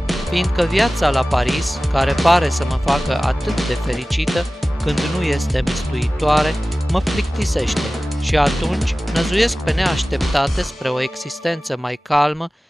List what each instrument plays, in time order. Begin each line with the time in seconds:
Already playing: detuned saw bass F1, string section A3 A4 D5 D6
0.09 snare, closed hi-hat
0.17 snare
0.27 detuned saw bass D2, closed hi-hat
0.35 closed hi-hat
0.44 kick, closed hi-hat
0.61 detuned saw bass A1, closed hi-hat
0.70 snare, closed hi-hat
0.79 snare, closed hi-hat
0.88 snare
0.96 closed hi-hat
1.05 snare, closed hi-hat
1.14 detuned saw bass D2, closed hi-hat
1.23 closed hi-hat
1.31 kick, closed hi-hat
1.40 snare
1.48 detuned saw bass C2, snare, closed hi-hat
1.57 kick, closed hi-hat
1.66 detuned saw bass D2, closed hi-hat
1.75 snare
1.84 detuned saw bass D2, kick, closed hi-hat
2.00 kick, closed hi-hat
2.10 snare, closed hi-hat
2.18 detuned saw bass D2, snare, closed hi-hat
2.27 snare
2.36 snare, closed hi-hat
2.45 closed hi-hat
2.53 closed hi-hat, open hi-hat
2.62 closed hi-hat
2.71 detuned saw bass F1, kick, closed hi-hat
2.88 snare, closed hi-hat
2.98 snare
3.06 detuned saw bass D2, closed hi-hat
3.15 closed hi-hat
3.23 kick, closed hi-hat
3.41 detuned saw bass A1, closed hi-hat
3.49 snare, closed hi-hat
3.58 snare, closed hi-hat
3.67 snare
3.75 closed hi-hat
3.84 snare, closed hi-hat
3.93 snare, closed hi-hat
4.02 snare, closed hi-hat
4.10 kick, closed hi-hat
4.27 snare, closed hi-hat
4.36 kick, snare
4.45 snare, closed hi-hat
4.54 closed hi-hat
4.63 detuned saw bass D2, kick, closed hi-hat
4.80 kick, closed hi-hat
4.89 snare, closed hi-hat
4.97 detuned saw bass D2, snare, closed hi-hat
5.06 string section E6, snare
5.15 snare, closed hi-hat
5.24 closed hi-hat
5.33 closed hi-hat, open hi-hat
5.41 closed hi-hat
5.50 detuned saw bass F1, kick, closed hi-hat
5.67 snare, closed hi-hat
5.76 snare
5.84 detuned saw bass D2, closed hi-hat
5.94 closed hi-hat
6.02 kick, closed hi-hat
6.20 detuned saw bass A1, closed hi-hat
6.28 snare, closed hi-hat
6.37 snare, closed hi-hat
6.46 snare
6.55 closed hi-hat
6.63 snare, closed hi-hat
6.71 detuned saw bass D2, closed hi-hat
6.81 closed hi-hat
6.89 kick, closed hi-hat
6.99 snare
7.07 detuned saw bass C2, snare, closed hi-hat
7.15 kick, closed hi-hat
7.24 detuned saw bass D2, closed hi-hat
7.33 snare
7.42 detuned saw bass D2, kick, closed hi-hat
7.59 kick, closed hi-hat
7.67 snare, closed hi-hat
7.76 detuned saw bass D2, snare, closed hi-hat
7.86 snare
7.94 snare, closed hi-hat
8.02 closed hi-hat
8.11 closed hi-hat, open hi-hat
8.20 closed hi-hat
8.29 detuned saw bass F1, kick, closed hi-hat
8.46 snare, closed hi-hat
8.55 snare
8.64 detuned saw bass D2, snare, closed hi-hat
8.72 snare, closed hi-hat
8.81 kick, snare, closed hi-hat
8.99 detuned saw bass A1, closed hi-hat
9.07 snare, closed hi-hat
9.16 snare, closed hi-hat
9.25 snare, closed hi-hat
9.34 closed hi-hat
9.38 snare, closed hi-hat
9.42 snare, closed hi-hat
9.51 detuned saw bass D2, closed hi-hat
9.60 closed hi-hat
9.68 kick, snare, closed hi-hat
9.77 snare
9.86 snare, closed hi-hat
9.95 kick
10.03 detuned saw bass C2, closed hi-hat
10.13 closed hi-hat
10.21 detuned saw bass D1, string section A3, kick, snare
10.26 string section A4
10.32 string section D5
10.37 string section D6
10.47 detuned saw bass D1, kick, crash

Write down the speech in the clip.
Fiindcă viața la Paris, care pare să mă facă atât de fericită, când nu este mistuitoare, mă plictisește și atunci năzuiesc pe neașteptate spre o existență mai calmă